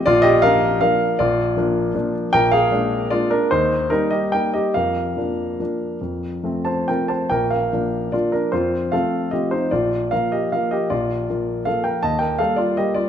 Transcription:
<<
  \new Staff \with { instrumentName = "Grand piano" } { \time 3/4 \key bes \major \tempo 4 = 153 <f' d''>8 <g' ees''>8 <bes' f''>4 <bes' f''>4 | <f' d''>2~ <f' d''>8 r8 | <bes' g''>8 <aes' f''>4. <f' d''>8 <d' bes'>8 | <ees' c''>4 <ees' bes'>8 <g' ees''>8 <bes' g''>8 <g' ees''>8 |
<bes' f''>2.~ | <bes' f''>4. <c'' a''>8 <bes' g''>8 <c'' a''>8 | <bes' g''>8 <bes' f''>4. <f' d''>8 <d' bes'>8 | <f' c''>4 <a' f''>4 <g' ees''>8 <ees' c''>8 |
<f' d''>4 <bes' f''>8 <g' ees''>8 <bes' f''>8 <g' ees''>8 | <f' d''>2 <a' f''>8 <bes' g''>8 | <ees'' a''>8 <bes' g''>8 <a' f''>8 <f' d''>8 <g' ees''>8 <f' d''>8 | }
  \new Staff \with { instrumentName = "Grand piano" } { \time 3/4 \key bes \major bes,,4 <f bes d'>4 <f bes d'>4 | bes,,4 <f bes d'>4 <f bes d'>4 | bes,,4 <aes bes d'>4 <aes bes d'>4 | ees,4 <g bes>4 <g bes ees'>4 |
f,4 <f bes d'>4 <f bes d'>4 | f,4 <f a c'>4 <f a c'>4 | bes,,4 <f bes d'>4 <f bes d'>4 | f,4 <f a c'>4 <f a c'>4 |
bes,,4 <f bes>4 <f bes>4 | bes,,4 <f bes>4 <f bes>4 | ees,4 <g bes>4 <g bes>4 | }
>>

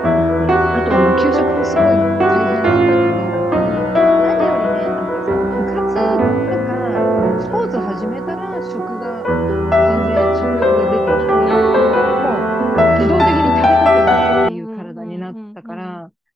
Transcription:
\new Staff \with { instrumentName = "Upright piano" } { \time 2/4 \key e \minor \tempo 4 = 68 << { e,16 b'16 g'16 b'16 g'16 b'16 g'16 b'16 | g,,16 b'16 g'16 b'16 a,,16 c''16 f'16 c''16 | b,,16 b'16 fis'16 b'16 fis'16 b'16 fis'16 b'16 | c,16 b'16 g'16 b'16 a,,16 c''16 f'16 c''16 |
b,,16 b'16 fis'16 b'16 fis'16 b'16 fis'16 b'16 | e,16 g16 g'16 b16 g'16 b16 g16 g'16 | dis,16 a16 fis'16 b16 fis'16 b16 a16 b16 | e,16 g16 e'16 b16 e'16 g'16 b16 g'16 | } \\ { e'8 fis'8 c'8 d'8 | e'8 fis'8 f'4 | dis'8 e'8 dis'8 r8 | g8. a16 b8. a16 |
fis4 r4 | b'8 e''8 d''8 c''8 | b'16 g'16 a'16 c''16 b'4 | e''8 a''8 g''16 e''16 fis''8 | } >> }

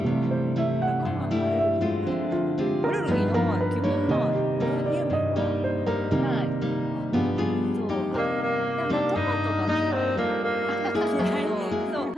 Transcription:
<<
  \new Staff \with { instrumentName = "Grand piano" } { \time 4/4 \key c \minor \tempo 4 = 118 r8 c''8 e''8 fis''4. e''8 r8 | r8 f'8 g'8 bes'8 b'8 ais'8 b'8 des''8 | ees''8 g'8 bes'8 d''8 ees''8 d''8 c''8 bes'8~ | bes'4 r2. |
r1 | r2. e''8 cis'''8 | }
  \new Staff \with { instrumentName = "Grand piano" } { \time 4/4 \key c \minor <c e a>1 | <d f c'>4. r8 <g, f b>8 r4. | <c ees bes>4. r2 r8 | <c ees bes>8 r4. <g, f b>2 |
<c' g' bes' d'' ees''>2.~ <c' g' bes' d'' ees''>8 <c' g' bes' d'' f''>8 | <g a' d'' f''>2 <fis gis' ais' cis'' e''>2 | }
  \new Staff \with { instrumentName = "Nylon-string guitar" } { \time 4/4 \key c \minor << { <g a e'>4 <g a e'>4 r8 <g a e'>4 <aes c' f'>8~ | <aes c' f'>4 <aes c' f'>8 r8 <f b dis'>8 <f b dis'>4 <g ais dis'>8~ | <g ais dis'>4 <g bes ees'>4 r8 <g bes ees'>4 <g bes ees'>8 | <g bes ees'>8 r8 <g bes ees'>4 <b f' aes'>8 <b f' aes'>4 <bes ees' g'>8~ |
<bes ees' g'>4 r8 <g bes ees'>4. <g bes ees'>4 | <bes f' a'>4. <bes e' aes'>4. <ais e' gis'>4 | } \\ { c2 g,2 | d2 g,2 | c2 g,2 | c2 g2 |
c2 g,2 | g2 fis2 | } >> }
  \new Staff \with { instrumentName = "Tenor saxophone" } { \time 4/4 \key c \minor r1 | r1 | r1 | r1 |
bes8 bes4 d'8 ees'4 ees'8 c'8 | bes8 bes4 aes2 r8 | }
>>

